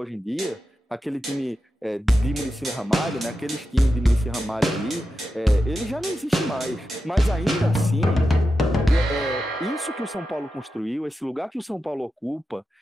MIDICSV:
0, 0, Header, 1, 2, 480
1, 0, Start_track
1, 0, Tempo, 566572
1, 318, Time_signature, 6, 3, 24, 8
1, 9137, End_track
2, 0, Start_track
2, 0, Title_t, "Drums"
2, 328, Note_on_c, 9, 42, 49
2, 413, Note_off_c, 9, 42, 0
2, 1050, Note_on_c, 9, 42, 48
2, 1135, Note_off_c, 9, 42, 0
2, 1766, Note_on_c, 9, 36, 90
2, 1766, Note_on_c, 9, 42, 77
2, 1850, Note_off_c, 9, 36, 0
2, 1850, Note_off_c, 9, 42, 0
2, 2000, Note_on_c, 9, 42, 55
2, 2085, Note_off_c, 9, 42, 0
2, 2244, Note_on_c, 9, 42, 60
2, 2329, Note_off_c, 9, 42, 0
2, 2480, Note_on_c, 9, 42, 78
2, 2483, Note_on_c, 9, 38, 105
2, 2565, Note_off_c, 9, 42, 0
2, 2567, Note_off_c, 9, 38, 0
2, 2720, Note_on_c, 9, 42, 69
2, 2805, Note_off_c, 9, 42, 0
2, 2958, Note_on_c, 9, 42, 58
2, 3043, Note_off_c, 9, 42, 0
2, 3199, Note_on_c, 9, 36, 99
2, 3202, Note_on_c, 9, 42, 77
2, 3283, Note_off_c, 9, 36, 0
2, 3287, Note_off_c, 9, 42, 0
2, 3436, Note_on_c, 9, 36, 72
2, 3440, Note_on_c, 9, 42, 59
2, 3521, Note_off_c, 9, 36, 0
2, 3524, Note_off_c, 9, 42, 0
2, 3678, Note_on_c, 9, 42, 59
2, 3762, Note_off_c, 9, 42, 0
2, 3916, Note_on_c, 9, 42, 73
2, 3918, Note_on_c, 9, 38, 88
2, 4000, Note_off_c, 9, 42, 0
2, 4003, Note_off_c, 9, 38, 0
2, 4157, Note_on_c, 9, 42, 57
2, 4241, Note_off_c, 9, 42, 0
2, 4395, Note_on_c, 9, 42, 54
2, 4480, Note_off_c, 9, 42, 0
2, 4633, Note_on_c, 9, 36, 96
2, 4633, Note_on_c, 9, 42, 66
2, 4718, Note_off_c, 9, 36, 0
2, 4718, Note_off_c, 9, 42, 0
2, 4879, Note_on_c, 9, 42, 55
2, 4963, Note_off_c, 9, 42, 0
2, 5113, Note_on_c, 9, 42, 54
2, 5198, Note_off_c, 9, 42, 0
2, 5359, Note_on_c, 9, 42, 67
2, 5362, Note_on_c, 9, 38, 91
2, 5444, Note_off_c, 9, 42, 0
2, 5447, Note_off_c, 9, 38, 0
2, 5596, Note_on_c, 9, 42, 56
2, 5681, Note_off_c, 9, 42, 0
2, 5844, Note_on_c, 9, 42, 49
2, 5929, Note_off_c, 9, 42, 0
2, 6078, Note_on_c, 9, 36, 95
2, 6085, Note_on_c, 9, 38, 55
2, 6163, Note_off_c, 9, 36, 0
2, 6170, Note_off_c, 9, 38, 0
2, 6326, Note_on_c, 9, 38, 56
2, 6411, Note_off_c, 9, 38, 0
2, 6448, Note_on_c, 9, 48, 52
2, 6533, Note_off_c, 9, 48, 0
2, 6568, Note_on_c, 9, 48, 67
2, 6652, Note_off_c, 9, 48, 0
2, 6803, Note_on_c, 9, 47, 66
2, 6888, Note_off_c, 9, 47, 0
2, 6917, Note_on_c, 9, 45, 63
2, 7002, Note_off_c, 9, 45, 0
2, 7037, Note_on_c, 9, 45, 84
2, 7122, Note_off_c, 9, 45, 0
2, 7283, Note_on_c, 9, 43, 78
2, 7368, Note_off_c, 9, 43, 0
2, 7409, Note_on_c, 9, 43, 68
2, 7493, Note_off_c, 9, 43, 0
2, 7519, Note_on_c, 9, 36, 101
2, 7523, Note_on_c, 9, 49, 77
2, 7603, Note_off_c, 9, 36, 0
2, 7608, Note_off_c, 9, 49, 0
2, 9137, End_track
0, 0, End_of_file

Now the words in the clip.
hoje em dia, aquele time é, de Muricy Ramalho, né, aqueles times de Muricy Ramalho ali, é, ele já não existe mais. Mas ainda assim, é, isso que o São Paulo construiu, esse lugar que o São Paulo ocupa,